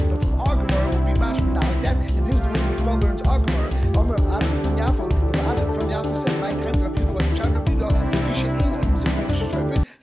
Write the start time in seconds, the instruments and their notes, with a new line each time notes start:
Already playing: analog synth pad D3 D4 G4 A4
0.00 analog synth bass D2
0.22 analog synth bass C2, analog synth pad C3 C4 E4, kick, closed hi-hat
0.46 analog synth bass C2, kick, closed hi-hat
0.69 analog synth bass C2, snare, closed hi-hat
0.92 analog synth bass C2, closed hi-hat
1.16 kick, closed hi-hat
1.39 analog synth bass C2, kick, closed hi-hat, mid tom
1.62 analog synth bass C2, snare, closed hi-hat
1.85 analog synth bass C2, closed hi-hat, mid tom
2.08 analog synth bass C2, analog synth pad A3 F4 G4, closed hi-hat
2.32 analog synth bass C2, kick, closed hi-hat
2.55 analog synth bass C2, snare, closed hi-hat
2.78 analog synth bass C2, closed hi-hat
3.02 kick, closed hi-hat
3.25 analog synth bass C2, kick, closed hi-hat, mid tom
3.48 analog synth bass C2, snare, closed hi-hat
3.71 analog synth bass C2, closed hi-hat
3.83 mid tom
3.94 analog synth bass D2, analog synth pad D3 D4 A4, synth pluck E4, kick, closed hi-hat
4.18 analog synth bass D2, synth pluck D4, kick, closed hi-hat
4.29 synth pluck D4
4.41 analog synth bass D2, synth pluck E4, snare, closed hi-hat
4.53 synth pluck D4
4.64 analog synth bass D2, synth pluck C4, closed hi-hat
4.87 synth pluck D4, kick, closed hi-hat
4.99 synth pluck E4
5.11 analog synth bass D2, synth pluck D4, kick, closed hi-hat, mid tom
5.22 synth pluck E4
5.34 analog synth bass D2, synth pluck D4, snare, closed hi-hat
5.46 synth pluck E4
5.57 analog synth bass D2, synth pluck D4, closed hi-hat, mid tom
5.69 synth pluck A4
5.80 analog synth bass D2, synth pluck E4, closed hi-hat
6.03 analog synth bass D2, synth pluck D4, closed hi-hat
6.15 synth pluck D4
6.27 analog synth bass D2, synth pluck E4, snare, closed hi-hat
6.39 synth pluck D4
6.50 analog synth bass D2, synth pluck C4, closed hi-hat
6.73 synth pluck D4, kick, closed hi-hat
6.85 synth pluck E4
6.97 analog synth bass D2, synth pluck D4, kick, closed hi-hat, mid tom
7.08 synth pluck E4
7.20 analog synth bass D2, synth pluck D4, snare, closed hi-hat
7.32 synth pluck E4
7.43 analog synth bass D2, synth pluck D4, closed hi-hat, mid tom
7.55 synth pluck A4
7.67 analog synth bass C2, analog synth pad C3 C4 D4 E4, synth pluck E4, kick, closed hi-hat
7.90 analog synth bass C2, synth pluck D4, kick, closed hi-hat
8.02 synth pluck D4
8.13 analog synth bass C2, synth pluck E4, snare, closed hi-hat
8.25 synth pluck D4
8.36 analog synth bass C2, synth pluck C4, closed hi-hat
8.60 synth pluck D4, kick, closed hi-hat
8.71 synth pluck E4
8.83 analog synth bass C2, synth pluck D4, kick, closed hi-hat, mid tom
8.94 synth pluck E4
9.06 analog synth bass C2, synth pluck D4, snare, closed hi-hat
9.18 synth pluck E4
9.29 analog synth bass C2, synth pluck D4, closed hi-hat, mid tom
9.41 synth pluck A4
9.52 analog synth bass D2, analog synth pad D3 G4 A4, synth pluck E4, closed hi-hat
9.76 analog synth bass D2, synth pluck D4, kick, closed hi-hat